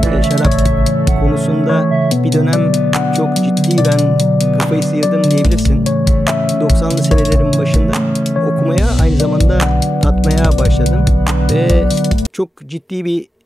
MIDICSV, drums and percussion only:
0, 0, Header, 1, 2, 480
1, 0, Start_track
1, 0, Key_signature, 2, "minor"
1, 0, Tempo, 416667
1, 514, Time_signature, 4, 2, 24, 8
1, 14129, End_track
2, 0, Start_track
2, 0, Title_t, "Drums"
2, 33, Note_on_c, 9, 42, 90
2, 34, Note_on_c, 9, 36, 92
2, 148, Note_off_c, 9, 42, 0
2, 149, Note_off_c, 9, 36, 0
2, 273, Note_on_c, 9, 42, 65
2, 353, Note_off_c, 9, 42, 0
2, 353, Note_on_c, 9, 42, 66
2, 433, Note_off_c, 9, 42, 0
2, 433, Note_on_c, 9, 42, 63
2, 514, Note_off_c, 9, 42, 0
2, 514, Note_on_c, 9, 36, 104
2, 514, Note_on_c, 9, 42, 61
2, 593, Note_off_c, 9, 42, 0
2, 593, Note_on_c, 9, 42, 62
2, 629, Note_off_c, 9, 36, 0
2, 674, Note_off_c, 9, 42, 0
2, 674, Note_on_c, 9, 42, 64
2, 753, Note_on_c, 9, 36, 90
2, 755, Note_off_c, 9, 42, 0
2, 755, Note_on_c, 9, 42, 69
2, 868, Note_off_c, 9, 36, 0
2, 870, Note_off_c, 9, 42, 0
2, 995, Note_on_c, 9, 42, 82
2, 1111, Note_off_c, 9, 42, 0
2, 1235, Note_on_c, 9, 36, 98
2, 1236, Note_on_c, 9, 42, 82
2, 1350, Note_off_c, 9, 36, 0
2, 1351, Note_off_c, 9, 42, 0
2, 2434, Note_on_c, 9, 42, 90
2, 2549, Note_off_c, 9, 42, 0
2, 2675, Note_on_c, 9, 42, 64
2, 2790, Note_off_c, 9, 42, 0
2, 2915, Note_on_c, 9, 42, 80
2, 3030, Note_off_c, 9, 42, 0
2, 3155, Note_on_c, 9, 42, 76
2, 3270, Note_off_c, 9, 42, 0
2, 3392, Note_on_c, 9, 39, 116
2, 3394, Note_on_c, 9, 42, 81
2, 3507, Note_off_c, 9, 39, 0
2, 3509, Note_off_c, 9, 42, 0
2, 3635, Note_on_c, 9, 42, 76
2, 3750, Note_off_c, 9, 42, 0
2, 3873, Note_on_c, 9, 42, 85
2, 3988, Note_off_c, 9, 42, 0
2, 4113, Note_on_c, 9, 42, 60
2, 4192, Note_off_c, 9, 42, 0
2, 4192, Note_on_c, 9, 42, 62
2, 4271, Note_off_c, 9, 42, 0
2, 4271, Note_on_c, 9, 42, 60
2, 4352, Note_off_c, 9, 42, 0
2, 4352, Note_on_c, 9, 42, 59
2, 4432, Note_off_c, 9, 42, 0
2, 4432, Note_on_c, 9, 42, 60
2, 4513, Note_off_c, 9, 42, 0
2, 4513, Note_on_c, 9, 42, 60
2, 4592, Note_off_c, 9, 42, 0
2, 4592, Note_on_c, 9, 42, 68
2, 4707, Note_off_c, 9, 42, 0
2, 4834, Note_on_c, 9, 42, 82
2, 4949, Note_off_c, 9, 42, 0
2, 5075, Note_on_c, 9, 42, 77
2, 5190, Note_off_c, 9, 42, 0
2, 5313, Note_on_c, 9, 39, 111
2, 5314, Note_on_c, 9, 42, 80
2, 5428, Note_off_c, 9, 39, 0
2, 5429, Note_off_c, 9, 42, 0
2, 5554, Note_on_c, 9, 42, 79
2, 5669, Note_off_c, 9, 42, 0
2, 5792, Note_on_c, 9, 42, 81
2, 5908, Note_off_c, 9, 42, 0
2, 6033, Note_on_c, 9, 42, 62
2, 6113, Note_off_c, 9, 42, 0
2, 6113, Note_on_c, 9, 42, 61
2, 6194, Note_off_c, 9, 42, 0
2, 6194, Note_on_c, 9, 42, 60
2, 6273, Note_off_c, 9, 42, 0
2, 6273, Note_on_c, 9, 36, 108
2, 6273, Note_on_c, 9, 42, 62
2, 6353, Note_off_c, 9, 42, 0
2, 6353, Note_on_c, 9, 42, 61
2, 6389, Note_off_c, 9, 36, 0
2, 6434, Note_off_c, 9, 42, 0
2, 6434, Note_on_c, 9, 42, 60
2, 6512, Note_on_c, 9, 36, 84
2, 6513, Note_off_c, 9, 42, 0
2, 6513, Note_on_c, 9, 42, 65
2, 6628, Note_off_c, 9, 36, 0
2, 6628, Note_off_c, 9, 42, 0
2, 6753, Note_on_c, 9, 42, 77
2, 6869, Note_off_c, 9, 42, 0
2, 6994, Note_on_c, 9, 36, 93
2, 6994, Note_on_c, 9, 42, 78
2, 7109, Note_off_c, 9, 36, 0
2, 7110, Note_off_c, 9, 42, 0
2, 7233, Note_on_c, 9, 39, 114
2, 7234, Note_on_c, 9, 42, 83
2, 7348, Note_off_c, 9, 39, 0
2, 7350, Note_off_c, 9, 42, 0
2, 7475, Note_on_c, 9, 42, 75
2, 7591, Note_off_c, 9, 42, 0
2, 7713, Note_on_c, 9, 36, 89
2, 7714, Note_on_c, 9, 42, 82
2, 7829, Note_off_c, 9, 36, 0
2, 7829, Note_off_c, 9, 42, 0
2, 7954, Note_on_c, 9, 42, 62
2, 8034, Note_off_c, 9, 42, 0
2, 8034, Note_on_c, 9, 42, 60
2, 8114, Note_off_c, 9, 42, 0
2, 8114, Note_on_c, 9, 42, 59
2, 8193, Note_on_c, 9, 36, 105
2, 8194, Note_off_c, 9, 42, 0
2, 8194, Note_on_c, 9, 42, 60
2, 8274, Note_off_c, 9, 42, 0
2, 8274, Note_on_c, 9, 42, 60
2, 8309, Note_off_c, 9, 36, 0
2, 8353, Note_off_c, 9, 42, 0
2, 8353, Note_on_c, 9, 42, 61
2, 8432, Note_on_c, 9, 36, 85
2, 8433, Note_off_c, 9, 42, 0
2, 8433, Note_on_c, 9, 42, 65
2, 8547, Note_off_c, 9, 36, 0
2, 8548, Note_off_c, 9, 42, 0
2, 8675, Note_on_c, 9, 42, 81
2, 8790, Note_off_c, 9, 42, 0
2, 8914, Note_on_c, 9, 36, 93
2, 8915, Note_on_c, 9, 42, 76
2, 9029, Note_off_c, 9, 36, 0
2, 9030, Note_off_c, 9, 42, 0
2, 9153, Note_on_c, 9, 39, 112
2, 9154, Note_on_c, 9, 42, 79
2, 9268, Note_off_c, 9, 39, 0
2, 9269, Note_off_c, 9, 42, 0
2, 9394, Note_on_c, 9, 42, 64
2, 9509, Note_off_c, 9, 42, 0
2, 9515, Note_on_c, 9, 42, 66
2, 9630, Note_off_c, 9, 42, 0
2, 10113, Note_on_c, 9, 36, 103
2, 10114, Note_on_c, 9, 42, 92
2, 10114, Note_on_c, 9, 49, 93
2, 10228, Note_off_c, 9, 36, 0
2, 10229, Note_off_c, 9, 42, 0
2, 10229, Note_off_c, 9, 49, 0
2, 10353, Note_on_c, 9, 36, 88
2, 10354, Note_on_c, 9, 42, 67
2, 10468, Note_off_c, 9, 36, 0
2, 10469, Note_off_c, 9, 42, 0
2, 10595, Note_on_c, 9, 42, 82
2, 10710, Note_off_c, 9, 42, 0
2, 10834, Note_on_c, 9, 36, 97
2, 10834, Note_on_c, 9, 42, 80
2, 10949, Note_off_c, 9, 36, 0
2, 10949, Note_off_c, 9, 42, 0
2, 11072, Note_on_c, 9, 39, 115
2, 11073, Note_on_c, 9, 42, 80
2, 11187, Note_off_c, 9, 39, 0
2, 11189, Note_off_c, 9, 42, 0
2, 11315, Note_on_c, 9, 42, 78
2, 11430, Note_off_c, 9, 42, 0
2, 11553, Note_on_c, 9, 36, 92
2, 11553, Note_on_c, 9, 42, 85
2, 11668, Note_off_c, 9, 36, 0
2, 11668, Note_off_c, 9, 42, 0
2, 11794, Note_on_c, 9, 42, 62
2, 11874, Note_off_c, 9, 42, 0
2, 11874, Note_on_c, 9, 42, 61
2, 11953, Note_off_c, 9, 42, 0
2, 11953, Note_on_c, 9, 42, 64
2, 12033, Note_off_c, 9, 42, 0
2, 12033, Note_on_c, 9, 36, 107
2, 12033, Note_on_c, 9, 42, 61
2, 12112, Note_off_c, 9, 42, 0
2, 12112, Note_on_c, 9, 42, 62
2, 12148, Note_off_c, 9, 36, 0
2, 12192, Note_off_c, 9, 42, 0
2, 12192, Note_on_c, 9, 42, 64
2, 12271, Note_off_c, 9, 42, 0
2, 12271, Note_on_c, 9, 42, 68
2, 12272, Note_on_c, 9, 36, 87
2, 12387, Note_off_c, 9, 36, 0
2, 12387, Note_off_c, 9, 42, 0
2, 12512, Note_on_c, 9, 42, 83
2, 12627, Note_off_c, 9, 42, 0
2, 12753, Note_on_c, 9, 42, 80
2, 12754, Note_on_c, 9, 36, 93
2, 12868, Note_off_c, 9, 42, 0
2, 12869, Note_off_c, 9, 36, 0
2, 12992, Note_on_c, 9, 39, 113
2, 12993, Note_on_c, 9, 42, 84
2, 13107, Note_off_c, 9, 39, 0
2, 13108, Note_off_c, 9, 42, 0
2, 13235, Note_on_c, 9, 42, 80
2, 13350, Note_off_c, 9, 42, 0
2, 13474, Note_on_c, 9, 36, 91
2, 13474, Note_on_c, 9, 42, 87
2, 13589, Note_off_c, 9, 36, 0
2, 13589, Note_off_c, 9, 42, 0
2, 13714, Note_on_c, 9, 42, 63
2, 13714, Note_on_c, 9, 46, 77
2, 13794, Note_off_c, 9, 42, 0
2, 13794, Note_on_c, 9, 42, 60
2, 13830, Note_off_c, 9, 46, 0
2, 13875, Note_off_c, 9, 42, 0
2, 13875, Note_on_c, 9, 42, 60
2, 13954, Note_on_c, 9, 36, 107
2, 13955, Note_off_c, 9, 42, 0
2, 13955, Note_on_c, 9, 42, 61
2, 14035, Note_off_c, 9, 42, 0
2, 14035, Note_on_c, 9, 42, 62
2, 14069, Note_off_c, 9, 36, 0
2, 14129, Note_off_c, 9, 42, 0
2, 14129, End_track
0, 0, End_of_file